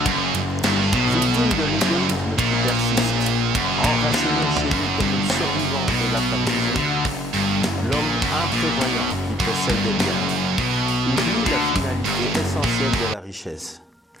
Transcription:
0.06 picked electric bass F#1, distorted electric guitar F#2, kick, ride
0.34 picked electric bass F#1, distorted electric guitar F#2, ride
0.63 picked electric bass G1, distorted electric guitar G2, snare, ride
0.93 picked electric bass B1, distorted electric guitar B2, kick, ride
1.22 ride
1.51 picked electric bass G1, distorted electric guitar G2, kick, ride
1.81 picked electric bass F#1, distorted electric guitar F#2, snare, ride
2.09 picked electric bass F#1, distorted electric guitar F#2, ride
2.38 picked electric bass A#1, distorted electric guitar A#2, kick, ride
2.68 ride
2.97 snare, ride
3.26 ride
3.55 picked electric bass F#1, distorted electric guitar F#2, kick, ride
3.84 picked electric bass A#1, distorted electric guitar A#2, kick, ride
4.12 picked electric bass D2, distorted electric guitar D3, snare, ride
4.42 high tom
4.57 floor tom
4.71 picked electric bass F#1, distorted electric guitar F#2, kick, open hi-hat
5.00 picked electric bass G1, distorted electric guitar G2, kick, open hi-hat
5.29 picked electric bass F#1, distorted electric guitar F#2, snare, open hi-hat
5.59 open hi-hat
5.87 picked electric bass B1, distorted electric guitar B2, kick, open hi-hat
6.17 open hi-hat
6.47 picked electric bass A#1, distorted electric guitar A#2, snare, open hi-hat
6.76 picked electric bass D2, distorted electric guitar D3, kick, open hi-hat
7.04 picked electric bass F#1, distorted electric guitar F#2, kick, open hi-hat
7.33 picked electric bass G1, distorted electric guitar G2, open hi-hat
7.62 picked electric bass F#1, distorted electric guitar F#2, snare, open hi-hat
7.92 picked electric bass A#1, distorted electric guitar A#2, kick, open hi-hat
8.21 picked electric bass F#1, distorted electric guitar F#2, kick, open hi-hat
8.52 picked electric bass A#1, distorted electric guitar A#2, open hi-hat
8.81 picked electric bass B1, distorted electric guitar B2, snare, open hi-hat
9.10 picked electric bass F#1, distorted electric guitar F#2, open hi-hat
9.40 picked electric bass F#1, distorted electric guitar F#2, kick, open hi-hat
9.69 picked electric bass G1, distorted electric guitar G2, kick, open hi-hat
9.98 picked electric bass F#1, distorted electric guitar F#2, snare, open hi-hat
10.29 open hi-hat
10.57 picked electric bass B1, distorted electric guitar B2, kick, open hi-hat
10.88 open hi-hat
11.16 picked electric bass A#1, distorted electric guitar A#2, snare, open hi-hat
11.46 picked electric bass D2, distorted electric guitar D3, kick, open hi-hat
11.76 picked electric bass F#1, distorted electric guitar F#2, kick, open hi-hat
12.05 picked electric bass G1, distorted electric guitar G2, open hi-hat
12.34 picked electric bass F#1, distorted electric guitar F#2, snare, open hi-hat
12.63 picked electric bass A#1, distorted electric guitar A#2, kick, open hi-hat
12.93 picked electric bass F#1, distorted electric guitar F#2, kick, open hi-hat

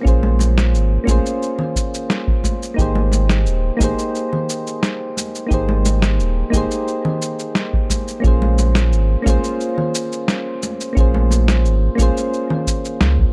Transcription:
Already playing: synth keys C#4 F4 G#4 C5
0.00 synth keys A#3 C#4
0.05 sub bass A#1, synth keys F4 G#4 C5, kick, cabasa
0.23 high conga
0.39 high conga, cabasa
0.58 snare, cabasa
0.74 sub bass G#1, cabasa
1.04 sub bass A#1, synth keys A#3 C#4 F4, kick, high conga
1.08 synth keys G#4 C5, cabasa
1.26 cabasa
1.43 cabasa
1.59 low conga
1.76 kick, cabasa
1.94 cabasa
2.10 snare, cabasa
2.28 kick
2.44 kick, high conga, cabasa
2.63 cabasa
2.74 sub bass G#1, synth keys A#3 D#4 G4
2.78 synth keys G#4 C5, kick, cabasa
2.95 high conga
3.12 high conga, cabasa
3.29 snare, cabasa
3.46 sub bass D#1, cabasa
3.77 sub bass G#1, synth keys A#3 D#4 G4, kick, high conga
3.81 synth keys G#4 C5, cabasa
3.99 cabasa
4.15 cabasa
4.33 low conga
4.49 cabasa
4.67 cabasa
4.83 snare, cabasa
5.17 high conga, cabasa
5.35 cabasa
5.47 synth keys A#3 D#4 G4
5.51 sub bass G#1, synth keys G#4 C5, kick, cabasa
5.69 high conga
5.85 high conga, cabasa
6.02 snare, cabasa
6.19 sub bass D#1, cabasa
6.50 sub bass G#1, synth keys A#3 D#4 G4, kick, high conga, cabasa
6.56 synth keys G#4 C5
6.71 cabasa
6.88 cabasa
7.05 low conga
7.22 cabasa
7.39 cabasa
7.55 snare, cabasa
7.73 kick
7.90 kick, high conga, cabasa
8.08 cabasa
8.20 sub bass A#1, synth keys A#3 C#4 F4
8.24 synth keys G#4 C5, kick, cabasa
8.42 high conga
8.58 high conga, cabasa
8.75 snare, cabasa
8.91 sub bass G#1, cabasa
9.22 synth keys A#3 C#4 F4, high conga
9.26 sub bass A#1, synth keys G#4 C5, kick, cabasa
9.44 cabasa
9.61 cabasa
9.78 low conga
9.95 cabasa
10.12 cabasa
10.28 snare, cabasa
10.63 high conga, cabasa
10.81 cabasa
10.93 sub bass A#1, synth keys A#3 C#4 F4, kick
10.97 synth keys G#4 C5, cabasa
11.14 high conga
11.31 high conga, cabasa
11.48 snare, cabasa
11.64 sub bass G#1, cabasa
11.95 sub bass A#1, synth keys A#3 C#4 F4, kick, high conga
11.99 synth keys G#4 C5, cabasa
12.17 cabasa
12.34 cabasa
12.50 low conga
12.67 kick, cabasa
12.85 cabasa
13.01 sub bass C#2, snare, cabasa
13.19 kick

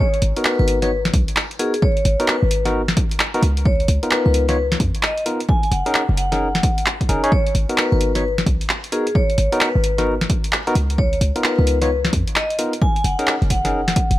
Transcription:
0.00 vibraphone C#5
0.14 closed hi-hat
0.22 808-style bass G#1, open hi-hat
0.36 tine electric piano B3 D#4 F#4 A#4, closed hi-hat
0.45 vibraphone B4, clap
0.59 808-style bass G#1, vibraphone B4
0.68 open hi-hat
0.82 tine electric piano B3 D#4 F#4 C#5, vibraphone B4, snare, closed hi-hat
1.05 snare
1.14 808-style bass B1, kick, open hi-hat
1.28 closed hi-hat
1.36 clap
1.51 closed hi-hat
1.59 tine electric piano B3 D#4 F#4 A#4, vibraphone G#4, open hi-hat
1.74 closed hi-hat
1.82 vibraphone C#5, kick
1.97 closed hi-hat
2.05 808-style bass G#1, open hi-hat
2.20 tine electric piano B3 D#4 F#4 A#4, closed hi-hat
2.28 vibraphone B4, clap
2.43 808-style bass G#1
2.51 open hi-hat
2.65 tine electric piano B3 D#4 F#4 A#4, snare, closed hi-hat
2.88 snare
2.97 kick, open hi-hat
3.11 closed hi-hat
3.20 clap
3.34 tine electric piano B3 D#4 F#4 A#4, closed hi-hat
3.43 808-style bass C#2, open hi-hat
3.57 closed hi-hat
3.65 vibraphone C#5, kick
3.80 closed hi-hat
3.88 808-style bass C#2, open hi-hat
4.03 tine electric piano B3 D#4 F4 A#4, closed hi-hat
4.11 vibraphone B4, clap
4.26 808-style bass C#2, vibraphone B4
4.34 open hi-hat
4.49 tine electric piano B3 D#4 F4 C#5, vibraphone B4, snare, closed hi-hat
4.72 snare
4.80 808-style bass F2, kick, open hi-hat
4.95 closed hi-hat
5.03 vibraphone D#5, clap
5.17 closed hi-hat
5.26 tine electric piano B3 D#4 F4 A#4, open hi-hat
5.40 closed hi-hat
5.49 vibraphone G#5, kick
5.63 vibraphone G#5, closed hi-hat
5.71 808-style bass F#1, vibraphone F#5, open hi-hat
5.86 tine electric piano C#4 D#4 G#4 A#4, vibraphone F#5, closed hi-hat
5.95 clap
6.09 808-style bass F#1
6.17 vibraphone F#5, open hi-hat
6.32 tine electric piano C#4 D#4 G#4 A#4, snare, closed hi-hat
6.55 snare
6.63 kick, open hi-hat
6.78 closed hi-hat
6.86 clap
7.01 kick, closed hi-hat
7.09 808-style bass F#1, tine electric piano C#4 D#4 G#4 A#4, open hi-hat
7.24 tine electric piano C#4 D#4 G#4 C#5, closed hi-hat
7.32 vibraphone C#5, kick
7.47 closed hi-hat
7.55 808-style bass G#1, open hi-hat
7.69 tine electric piano B3 D#4 F#4 A#4, closed hi-hat
7.78 vibraphone B4, clap
7.92 808-style bass G#1, vibraphone B4
8.01 open hi-hat
8.15 tine electric piano B3 D#4 F#4 C#5, vibraphone B4, snare, closed hi-hat
8.38 snare
8.46 808-style bass B1, kick, open hi-hat
8.61 closed hi-hat
8.69 clap
8.84 closed hi-hat
8.92 tine electric piano B3 D#4 F#4 A#4, vibraphone G#4, open hi-hat
9.07 closed hi-hat
9.15 vibraphone C#5, kick
9.30 closed hi-hat
9.38 808-style bass G#1, open hi-hat
9.52 tine electric piano B3 D#4 F#4 A#4, closed hi-hat
9.61 vibraphone B4, clap
9.75 808-style bass G#1
9.84 open hi-hat
9.98 tine electric piano B3 D#4 F#4 A#4, snare, closed hi-hat
10.21 snare
10.30 kick, open hi-hat
10.44 closed hi-hat
10.52 clap
10.67 tine electric piano B3 D#4 F#4 A#4, closed hi-hat
10.75 808-style bass C#2, open hi-hat
10.90 closed hi-hat
10.98 vibraphone C#5, kick
11.13 closed hi-hat
11.21 808-style bass C#2, open hi-hat
11.36 tine electric piano B3 D#4 F4 A#4, closed hi-hat
11.44 vibraphone B4, clap
11.59 808-style bass C#2, vibraphone B4
11.67 open hi-hat
11.82 tine electric piano B3 D#4 F4 C#5, vibraphone B4, snare, closed hi-hat
12.05 snare
12.13 808-style bass F2, kick, open hi-hat
12.27 closed hi-hat
12.36 vibraphone D#5, clap
12.50 closed hi-hat
12.59 tine electric piano B3 D#4 F4 A#4, open hi-hat
12.73 closed hi-hat
12.82 vibraphone G#5, kick
12.96 vibraphone G#5, closed hi-hat
13.04 808-style bass F#1, vibraphone F#5, open hi-hat
13.19 tine electric piano C#4 D#4 G#4 A#4, vibraphone F#5, closed hi-hat
13.27 clap
13.42 808-style bass F#1, closed hi-hat
13.50 vibraphone F#5, kick, open hi-hat
13.65 tine electric piano C#4 D#4 G#4 A#4, snare, closed hi-hat
13.88 snare, open hi-hat
13.96 kick, open hi-hat
14.11 808-style bass F#1, closed hi-hat

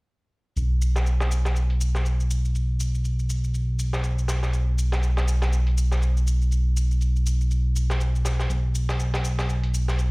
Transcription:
0.56 analog synth bass B1, shaker
0.81 shaker
0.96 snare, shaker
1.06 shaker
1.20 snare, shaker
1.31 shaker
1.45 snare, shaker
1.55 shaker
1.70 closed hi-hat
1.80 shaker
1.95 snare, shaker
2.05 shaker
2.20 shaker
2.30 shaker
2.45 shaker
2.55 shaker
2.79 shaker
2.95 shaker
3.04 shaker
3.19 shaker
3.29 shaker
3.44 shaker
3.54 shaker
3.79 shaker
3.93 snare, shaker
4.03 shaker
4.19 shaker
4.28 snare, shaker
4.43 snare, shaker
4.53 shaker
4.78 shaker
4.92 snare, shaker
5.03 shaker
5.17 snare, shaker
5.27 shaker
5.42 snare, shaker
5.52 shaker
5.67 closed hi-hat
5.77 shaker
5.92 snare, shaker
6.02 shaker
6.17 shaker
6.27 shaker
6.42 shaker
6.51 shaker
6.76 shaker
6.91 shaker
7.01 shaker
7.16 shaker
7.26 shaker
7.41 shaker
7.51 shaker
7.75 shaker
7.90 snare, shaker
8.00 shaker
8.15 shaker
8.25 snare, shaker
8.39 snare, shaker
8.50 analog synth bass B1, shaker
8.74 shaker
8.89 snare, shaker
8.99 shaker
9.14 snare, shaker
9.24 shaker
9.39 snare, shaker
9.49 shaker
9.64 closed hi-hat
9.74 shaker
9.88 snare, shaker
9.98 shaker

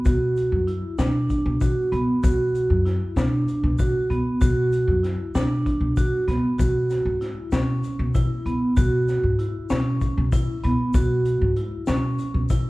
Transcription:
0.05 upright bass B2, vibraphone F#4, kick, closed hi-hat, shaker
0.36 closed hi-hat, shaker
0.52 upright bass F#2
0.67 vibraphone E4, closed hi-hat
0.99 upright bass B2, vibraphone D4, snare, closed hi-hat, shaker
1.30 kick, closed hi-hat, shaker
1.46 upright bass B2
1.61 vibraphone F#4, kick, closed hi-hat, shaker
1.92 upright bass B2, vibraphone B3, closed hi-hat
2.23 upright bass B2, vibraphone F#4, kick, closed hi-hat, shaker
2.55 closed hi-hat, shaker
2.70 upright bass F#2
2.86 vibraphone E4, snare, closed hi-hat
3.16 upright bass B2, vibraphone D4, snare, closed hi-hat, shaker
3.48 closed hi-hat, shaker
3.63 upright bass B2
3.79 vibraphone F#4, kick, closed hi-hat, shaker
4.10 upright bass B2, vibraphone B3, closed hi-hat
4.41 upright bass B2, vibraphone F#4, kick, closed hi-hat, shaker
4.72 closed hi-hat, shaker
4.88 upright bass F#2
5.03 vibraphone E4, snare, closed hi-hat
5.35 upright bass B2, vibraphone D4, snare, closed hi-hat, shaker
5.66 kick, closed hi-hat
5.81 upright bass B2
5.97 vibraphone F#4, kick, closed hi-hat, shaker
6.28 upright bass B2, vibraphone B3, snare, closed hi-hat
6.59 upright bass B2, vibraphone F#4, kick, closed hi-hat, shaker
6.90 snare, closed hi-hat, shaker
7.05 upright bass G#2
7.21 vibraphone E4, snare, closed hi-hat
7.52 upright bass B2, vibraphone C#4, snare, closed hi-hat, shaker
7.83 closed hi-hat, shaker
7.99 upright bass B2
8.15 vibraphone E4, kick, closed hi-hat, shaker
8.46 upright bass B2, vibraphone B3, closed hi-hat
8.77 upright bass B2, vibraphone F#4, kick, closed hi-hat, shaker
9.08 snare, closed hi-hat, shaker
9.24 upright bass G#2
9.39 vibraphone E4, closed hi-hat
9.70 upright bass B2, vibraphone C#4, snare, closed hi-hat, shaker
10.01 kick, closed hi-hat, shaker
10.18 upright bass B2
10.32 vibraphone E4, kick, closed hi-hat, shaker
10.63 upright bass B2, vibraphone B3, closed hi-hat
10.94 upright bass B2, vibraphone F#4, kick, closed hi-hat, shaker
11.25 closed hi-hat, shaker
11.41 upright bass G#2
11.56 vibraphone E4, closed hi-hat
11.87 upright bass B2, vibraphone C#4, snare, closed hi-hat, shaker
12.19 closed hi-hat, shaker
12.34 upright bass B2
12.49 vibraphone E4, kick, closed hi-hat, shaker

